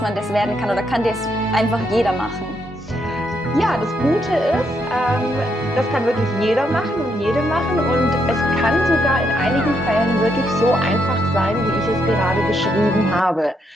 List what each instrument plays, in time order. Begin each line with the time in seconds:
Already playing: double bass section A1, cello section A2, harp E3 G#3 E4 B4 G#5 B5, bassoon A3, french horn section A3, violin section A3 A4, viola section A3, oboe A4, clarinet A4, flute A5
0.14 double bass section G#1, cello section G#2, bassoon G#3, violin section G#3 G#4, viola section G#3, french horn section G#3, harp G#4, oboe G#4, clarinet G#4, flute G#5
0.28 harp B4
0.41 double bass section B1, cello section B2, harp G#3, bassoon B3, viola section B3, french horn section B3, violin section B3 B4, clarinet B4, oboe B4, flute B5
0.56 harp E4
0.69 double bass section B1, cello section B2, harp D#3, bassoon B3, viola section B3, french horn section B3, violin section B3 B4, clarinet B4, oboe B4, flute B5
0.83 harp A3
0.96 double bass section A1, cello section A2, bassoon A3, viola section A3, violin section A3 A4, french horn section A3, harp B3, clarinet A4, oboe A4, flute A5
1.11 harp F#4
1.25 harp B4
1.39 harp F#4
1.53 harp F#5
1.66 harp B5
1.79 double bass section F#1, cello section F#2, french horn section F#3, bassoon F#3, viola section F#3, clarinet F#4, oboe F#4, violin section F#4, flute F#5
1.93 harp B5
2.08 harp F#5
2.21 harp B4
2.35 harp F#4
2.49 harp B3
2.63 harp A3
2.76 harp B3
2.89 double bass section E1, cello section E2, bassoon E3, harp E3, french horn section G#3 B3, viola section B3, violin section E4 G#5, clarinet G#4, oboe B4, flute B5
3.03 cello section E2, viola section G#3
3.17 double bass section E1, cello section E2, viola section E3, harp E4
3.31 cello section E2, viola section G#3, harp G#4
3.43 double bass section E1, cello section E2, bassoon E3, viola section B3, clarinet G#4, oboe G#4, harp B4, flute G#5
3.58 cello section E2, viola section G#3, harp E5
3.72 double bass section E1, cello section E2, viola section E3
3.85 harp B5
3.99 double bass section E1, cello section E2, french horn section G#3 B3, viola section B3, oboe F#4, flute F#5, harp G#5
4.12 harp B5
4.25 double bass section E1, cello section E2, viola section E3, harp G#5
4.39 harp E5
4.52 double bass section E1, cello section E2, bassoon E3, viola section B3, oboe E4, clarinet G#4, harp B4, flute E5
4.65 cello section E2, viola section G#3, harp G#4
4.79 double bass section E1, cello section E2, viola section E3, harp B3, oboe G#4, flute G#5
4.92 cello section E2, viola section G#3, harp E4
5.05 double bass section G#1, harp G#2, cello section G#2, bassoon E3, french horn section G#3 B3, viola section B3, clarinet G#4, oboe G#4, flute G#5
5.19 cello section G#2, harp G#3, viola section G#3
5.33 double bass section G#1, cello section G#2, viola section E3, harp B3, oboe F#4, flute F#5
5.46 cello section G#2, viola section G#3, harp E4
5.60 double bass section G#1, cello section G#2, viola section B3, harp G#4
5.73 cello section G#2, viola section G#3, harp B4
5.87 double bass section G#1, cello section G#2, viola section E3, harp E5
6.01 harp G#5
6.14 double bass section G#1, cello section G#2, bassoon E3, french horn section G#3 B3, viola section B3, oboe E4, clarinet G#4, harp E5, flute E5
6.28 harp G#5
6.42 double bass section G#1, cello section G#2, viola section E3, harp E5
6.56 harp B4
6.69 double bass section G#1, cello section G#2, viola section B3, harp G#4
6.83 cello section G#2, viola section G#3, harp E4
6.96 double bass section G#1, cello section G#2, viola section E3, harp G#3
7.10 cello section G#2, viola section G#3, harp B3
7.23 double bass section E1, harp E2, cello section E2, bassoon E3, french horn section G#3 C#4, viola section C#4, violin section E4 G#5, clarinet G#4, oboe C#5, flute C#6
7.37 harp E3
7.50 harp C#4
7.64 harp E4
7.77 harp G#4, oboe E5, flute E6
7.90 harp C#5
8.03 harp E5
8.17 harp G#5
8.30 harp E5, oboe G#5, flute G#6
8.43 harp G#5
8.58 harp E5, oboe G#5, flute G#6
8.70 harp C#5
8.84 harp G#4
9.11 harp E3
9.25 harp C#4
9.37 double bass section F#1, harp F#2, cello section F#2, french horn section A3 E4, clarinet A4, oboe F#5, violin section A5, flute F#6
9.52 harp C#3
9.65 harp C#4, oboe C#5, flute C#6
9.79 harp E4
9.92 harp A4
10.06 harp C#5
10.19 harp E5
10.46 oboe D#5, harp E5, flute D#6
10.59 harp A5
10.72 harp E5, oboe E5, flute E6
10.86 harp C#5
10.99 harp A4
11.13 harp E4
11.27 harp C#3
11.41 harp C#4
11.54 double bass section E1, harp E2, cello section E2, bassoon E3, french horn section C#4, viola section C#4, violin section E4 G#5, clarinet C#5, oboe E5, flute E6
11.68 harp E3
11.81 harp C#4
12.08 harp G#4, oboe B4, flute B5
12.22 harp C#5
12.36 harp E5
12.50 harp G#5
12.63 double bass section F#1, harp F#2, cello section F#2, oboe A4, flute A5, violin section A5
12.77 harp C#3
12.91 harp C#4, oboe G#4, flute G#5
13.05 harp E4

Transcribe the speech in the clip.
man das werden kann oder kann das einfach jeder machen? Ja, das Gute ist, ähm, das kann wirklich jeder machen und jede machen und es kann sogar in einigen Fällen wirklich so einfach sein, wie ich es gerade beschrieben habe.